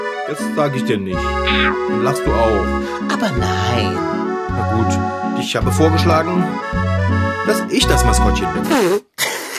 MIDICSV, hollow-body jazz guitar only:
0, 0, Header, 1, 2, 480
1, 0, Start_track
1, 0, Key_signature, 3, "minor"
1, 0, Tempo, 373367
1, 14, Time_signature, 3, 2, 24, 8
1, 7215, Tempo, 368098
1, 11304, End_track
2, 0, Start_track
2, 0, Title_t, "Hollow-body jazz guitar"
2, 0, Program_c, 0, 26
2, 504, Note_on_c, 0, 57, 52
2, 514, Note_on_c, 0, 59, 42
2, 516, Note_on_c, 0, 62, 44
2, 521, Note_on_c, 0, 66, 54
2, 764, Note_off_c, 0, 57, 0
2, 765, Note_off_c, 0, 59, 0
2, 769, Note_off_c, 0, 62, 0
2, 772, Note_off_c, 0, 66, 0
2, 971, Note_on_c, 0, 57, 57
2, 981, Note_on_c, 0, 59, 58
2, 987, Note_on_c, 0, 62, 50
2, 994, Note_on_c, 0, 66, 58
2, 1238, Note_off_c, 0, 57, 0
2, 1243, Note_off_c, 0, 59, 0
2, 1246, Note_off_c, 0, 62, 0
2, 1249, Note_off_c, 0, 66, 0
2, 1927, Note_on_c, 0, 56, 55
2, 1938, Note_on_c, 0, 61, 48
2, 1939, Note_on_c, 0, 59, 46
2, 1949, Note_on_c, 0, 66, 60
2, 2196, Note_off_c, 0, 56, 0
2, 2200, Note_off_c, 0, 59, 0
2, 2202, Note_off_c, 0, 61, 0
2, 2207, Note_off_c, 0, 66, 0
2, 2420, Note_on_c, 0, 56, 55
2, 2428, Note_on_c, 0, 59, 55
2, 2438, Note_on_c, 0, 61, 59
2, 2445, Note_on_c, 0, 66, 63
2, 2683, Note_off_c, 0, 56, 0
2, 2687, Note_off_c, 0, 59, 0
2, 2693, Note_off_c, 0, 61, 0
2, 2694, Note_off_c, 0, 66, 0
2, 3375, Note_on_c, 0, 56, 58
2, 3388, Note_on_c, 0, 59, 39
2, 3392, Note_on_c, 0, 61, 46
2, 3399, Note_on_c, 0, 65, 63
2, 3640, Note_off_c, 0, 56, 0
2, 3642, Note_off_c, 0, 59, 0
2, 3648, Note_off_c, 0, 61, 0
2, 3651, Note_off_c, 0, 65, 0
2, 3859, Note_on_c, 0, 56, 61
2, 3867, Note_on_c, 0, 59, 50
2, 3872, Note_on_c, 0, 61, 58
2, 3880, Note_on_c, 0, 65, 72
2, 4122, Note_off_c, 0, 56, 0
2, 4123, Note_off_c, 0, 59, 0
2, 4127, Note_off_c, 0, 61, 0
2, 4131, Note_off_c, 0, 65, 0
2, 4807, Note_on_c, 0, 54, 55
2, 4816, Note_on_c, 0, 57, 50
2, 4823, Note_on_c, 0, 61, 56
2, 4837, Note_on_c, 0, 64, 49
2, 5073, Note_off_c, 0, 54, 0
2, 5078, Note_off_c, 0, 57, 0
2, 5083, Note_off_c, 0, 61, 0
2, 5085, Note_off_c, 0, 64, 0
2, 5299, Note_on_c, 0, 54, 64
2, 5308, Note_on_c, 0, 57, 44
2, 5315, Note_on_c, 0, 61, 61
2, 5322, Note_on_c, 0, 64, 52
2, 5560, Note_off_c, 0, 54, 0
2, 5562, Note_off_c, 0, 57, 0
2, 5568, Note_off_c, 0, 61, 0
2, 5569, Note_off_c, 0, 64, 0
2, 6258, Note_on_c, 0, 54, 49
2, 6261, Note_on_c, 0, 57, 55
2, 6272, Note_on_c, 0, 61, 41
2, 6279, Note_on_c, 0, 64, 60
2, 6519, Note_off_c, 0, 54, 0
2, 6522, Note_off_c, 0, 57, 0
2, 6524, Note_off_c, 0, 61, 0
2, 6530, Note_off_c, 0, 64, 0
2, 6721, Note_on_c, 0, 54, 59
2, 6733, Note_on_c, 0, 57, 56
2, 6739, Note_on_c, 0, 64, 70
2, 6741, Note_on_c, 0, 61, 49
2, 6992, Note_off_c, 0, 54, 0
2, 6999, Note_off_c, 0, 57, 0
2, 6999, Note_off_c, 0, 61, 0
2, 7001, Note_off_c, 0, 64, 0
2, 7686, Note_on_c, 0, 54, 60
2, 7695, Note_on_c, 0, 61, 51
2, 7697, Note_on_c, 0, 57, 48
2, 7704, Note_on_c, 0, 64, 57
2, 7707, Note_on_c, 0, 66, 59
2, 7959, Note_off_c, 0, 54, 0
2, 7961, Note_off_c, 0, 57, 0
2, 7964, Note_off_c, 0, 61, 0
2, 7966, Note_off_c, 0, 64, 0
2, 7966, Note_off_c, 0, 66, 0
2, 8175, Note_on_c, 0, 54, 73
2, 8182, Note_on_c, 0, 57, 52
2, 8189, Note_on_c, 0, 61, 64
2, 8194, Note_on_c, 0, 66, 77
2, 8201, Note_on_c, 0, 64, 57
2, 8444, Note_off_c, 0, 54, 0
2, 8445, Note_off_c, 0, 57, 0
2, 8450, Note_off_c, 0, 61, 0
2, 8453, Note_off_c, 0, 66, 0
2, 8454, Note_off_c, 0, 64, 0
2, 9129, Note_on_c, 0, 54, 66
2, 9136, Note_on_c, 0, 57, 59
2, 9143, Note_on_c, 0, 61, 66
2, 9153, Note_on_c, 0, 64, 55
2, 9153, Note_on_c, 0, 66, 60
2, 9398, Note_off_c, 0, 54, 0
2, 9401, Note_off_c, 0, 57, 0
2, 9406, Note_off_c, 0, 61, 0
2, 9407, Note_off_c, 0, 66, 0
2, 9410, Note_off_c, 0, 64, 0
2, 9608, Note_on_c, 0, 54, 76
2, 9619, Note_on_c, 0, 57, 67
2, 9629, Note_on_c, 0, 61, 52
2, 9632, Note_on_c, 0, 66, 65
2, 9639, Note_on_c, 0, 64, 59
2, 9876, Note_off_c, 0, 54, 0
2, 9882, Note_off_c, 0, 57, 0
2, 9884, Note_off_c, 0, 61, 0
2, 9889, Note_off_c, 0, 64, 0
2, 9889, Note_off_c, 0, 66, 0
2, 10558, Note_on_c, 0, 54, 62
2, 10565, Note_on_c, 0, 57, 53
2, 10575, Note_on_c, 0, 62, 58
2, 10576, Note_on_c, 0, 59, 50
2, 10580, Note_on_c, 0, 66, 69
2, 10830, Note_off_c, 0, 54, 0
2, 10835, Note_off_c, 0, 57, 0
2, 10836, Note_off_c, 0, 59, 0
2, 10839, Note_off_c, 0, 62, 0
2, 10842, Note_off_c, 0, 66, 0
2, 11034, Note_on_c, 0, 54, 68
2, 11038, Note_on_c, 0, 57, 61
2, 11048, Note_on_c, 0, 62, 63
2, 11054, Note_on_c, 0, 59, 57
2, 11055, Note_on_c, 0, 66, 80
2, 11304, Note_off_c, 0, 54, 0
2, 11304, Note_off_c, 0, 57, 0
2, 11304, Note_off_c, 0, 59, 0
2, 11304, Note_off_c, 0, 62, 0
2, 11304, Note_off_c, 0, 66, 0
2, 11304, End_track
0, 0, End_of_file